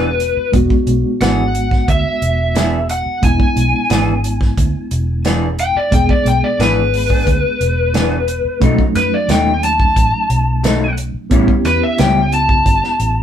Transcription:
Already playing: E1 G#3 B3 D4 F#4 B4
0.20 closed hi-hat
0.37 muted fingered electric bass stroke
0.52 E1 G#3 B3 D4 F#4, kick, closed hi-hat
0.70 kick
0.87 B1, closed hi-hat
1.21 G#1 E3 B3 D4 G#4 F#5, snare, closed hi-hat
1.55 closed hi-hat
1.71 kick, snare
1.88 D2 E5, kick, closed hi-hat
2.22 E1, closed hi-hat
2.55 E3 B3 D4 G#4, snare, closed hi-hat
2.89 F#5, closed hi-hat
3.06 muted fingered electric bass stroke
3.22 E1 G#3 B3 D4 E4 G#5, kick, closed hi-hat
3.40 kick
3.56 B1, closed hi-hat
3.90 G#1 E3 B3 D4 G#4, snare, closed hi-hat
4.24 closed hi-hat
4.41 kick, snare
4.57 D2, kick, closed hi-hat
4.91 E1, closed hi-hat
5.25 E3 B3 D4 G#4, snare, closed hi-hat
5.58 G5, closed hi-hat
5.76 D5, muted fingered electric bass stroke
5.91 E1 G#3 B3 D4 G#4 G5, kick, closed hi-hat
6.09 D5, kick
6.25 B1 G5, closed hi-hat
6.44 D5
6.59 G#1 E3 B3 D4 G#4 B4, snare, closed hi-hat
6.93 open hi-hat
7.10 B3 D4 G#4, kick
7.27 D2, kick, closed hi-hat
7.61 E1, closed hi-hat
7.94 E3 B3 D4 G#4, snare, closed hi-hat
8.28 closed hi-hat
8.45 muted fingered electric bass stroke
8.60 B1 B2 F#3 A3 C#4 D#4, kick, closed hi-hat
8.79 kick
8.95 F#2 B4, snare, closed hi-hat
9.14 D5
9.28 D#2 B2 F#3 A3 D#4 G5, snare, closed hi-hat
9.63 A5, closed hi-hat
9.80 kick
9.96 A1, kick, closed hi-hat
10.30 B1, closed hi-hat
10.63 B2 F#3 A3 D#4, snare, closed hi-hat
10.97 closed hi-hat
11.14 muted fingered electric bass stroke
11.30 A1 A2 G3 B3 C#4 E4 G4, kick, closed hi-hat
11.48 kick
11.65 E2 B4, snare, closed hi-hat
11.83 E5
11.98 C#2 A2 G3 C#4 E4 G5, snare, closed hi-hat
12.32 A5, closed hi-hat
12.49 kick
12.66 G1, kick, closed hi-hat
12.84 snare
12.99 A1, closed hi-hat

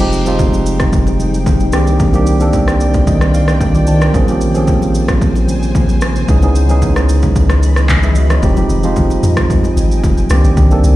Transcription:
Already playing: F1 D#4 G#4 G5
0.00 F3 G#3 C4 D#4 G4, high conga
0.13 shaker
0.26 F3 G3 C4 D#4 F4, high conga, shaker
0.33 G#3
0.39 kick, low conga, shaker
0.53 high conga, shaker
0.66 shaker
0.80 kick, cross-stick, shaker
0.93 kick, shaker
1.07 high conga, shaker
1.20 high conga, shaker
1.34 shaker
1.46 kick, low conga, shaker
1.60 high conga, shaker
1.72 C2 D#3 A#3 C4 D4 G4 D5 G5, cross-stick, shaker
1.87 high conga, shaker
2.00 kick, shaker
2.13 D#3 A#3 C4 D4 G4, high conga, shaker
2.27 shaker
2.40 D#3 A#3 C4 D4 A4, high conga, shaker
2.53 kick, low conga, shaker
2.67 cross-stick, high conga, shaker
2.80 D5, shaker
2.94 kick, shaker
3.07 D#5, kick, shaker
3.21 cross-stick, high conga, shaker
3.34 F5, high conga, shaker
3.48 cross-stick, shaker
3.61 D4 A#4 G5, kick, low conga, shaker
3.75 F4 D5, high conga, shaker
3.87 D#4 C5 A5, shaker
4.02 D4 A#4, cross-stick, high conga, shaker
4.14 A#1 C#3 F3 A#3 C4 C#4 G#4 C5 G#5, kick, shaker
4.28 F3 A#3 C4 C#4 G4, high conga, shaker
4.41 shaker
4.54 F3 A#3 C4 C#4 G#4, high conga, shaker
4.68 kick, low conga, shaker
4.82 high conga, shaker
4.95 shaker
5.08 kick, cross-stick, shaker
5.21 kick, shaker
5.35 high conga, shaker
5.48 high conga, shaker
5.63 shaker
5.75 kick, low conga, shaker
5.89 high conga, shaker
6.01 cross-stick, shaker
6.16 high conga, shaker
6.28 C#2 E3 B3 C#4 D#4 G#4 D#5 B5, kick, shaker
6.42 E3 B3 C#4 D#4 G#4, high conga, shaker
6.55 shaker
6.69 E3 B3 C#4 D#4 G#4, high conga, shaker
6.82 kick, low conga, shaker
6.96 cross-stick, high conga, shaker
7.09 shaker
7.22 kick, shaker
7.36 kick, shaker
7.50 cross-stick, high conga, shaker
7.63 high conga, shaker
7.76 cross-stick, shaker
7.89 B4 G#5, kick, clap, low conga, shaker
8.03 G#4 E5, high conga, shaker
8.15 F#4 D#5, shaker
8.30 E4 C#5, cross-stick, high conga, shaker
8.42 F1 F3 G#3 C4 D#4 G4 G5 G#5, kick, shaker
8.56 F3 G#3 C4 D#4 G4, high conga, shaker
8.70 F1, shaker
8.83 F3 G#3 C4 D#4 F4, high conga, shaker
8.96 kick, low conga, shaker
9.10 high conga, shaker
9.23 F2, shaker
9.37 kick, cross-stick, shaker
9.50 kick, shaker
9.64 high conga, shaker
9.77 G#1, high conga, shaker
9.91 shaker
10.04 F1, kick, low conga, shaker
10.17 high conga, shaker
10.30 C2 D#3 A#3 C4 D4 G4 D5 A#5, cross-stick, shaker
10.44 A#1, high conga, shaker
10.57 C2, kick, shaker
10.70 D#3 A#3 C4 D4 A4, high conga, shaker
10.84 C2, shaker

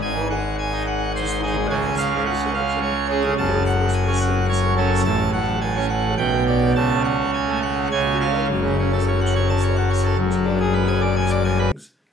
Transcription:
0.02 G#1 G#2 G#5
0.30 F#5
0.59 G#5
0.73 D#4
0.87 F#5
1.16 C5
1.43 D#4 G#4
1.70 C#2 C#3 G#5
1.98 F5
2.26 F#5
2.40 C#4
2.54 F5
2.82 C#5
3.10 C#4 G#4
3.38 F#1 F#2 A5
3.66 F#5
3.94 G#5
4.08 C#4
4.21 F#5
4.49 C#5
4.77 C#4 A4
5.05 A1 A2 A5
5.34 F#5
5.62 G#5
5.76 C#4
5.90 F#5
6.18 B1 B2 G5
6.47 D5
6.76 C#2 C#3 A5
7.05 F#5
7.34 G#5
7.48 A3
7.63 F#5
7.92 C#2 C#3 G#5
8.21 F5
8.49 F#1 F#2
8.64 C#3
8.79 C#4
8.93 A4
9.08 C#5
9.21 F#5
9.35 C#5
9.49 A5
9.63 C#5
9.77 F#5
9.90 C#5
10.04 A4
10.17 F#1 F#2
10.32 F#3
10.45 D4
10.60 G#4
10.74 B4
10.88 G#5
11.02 D5
11.16 G#5
11.30 D5
11.45 G#5
11.59 B4

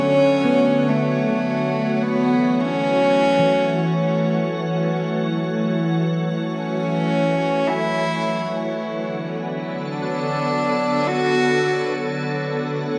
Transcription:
Already playing: D3 F#3 A3 C#4 F#4 C#5
0.44 B3
0.89 A3
2.02 E3 B3
2.60 C#4
3.39 E3
6.54 C#4
7.67 E4 G#5
8.79 D3
9.07 B3
9.55 A4
9.94 D4
11.07 F#4
12.31 F#4
12.64 A3 C#5

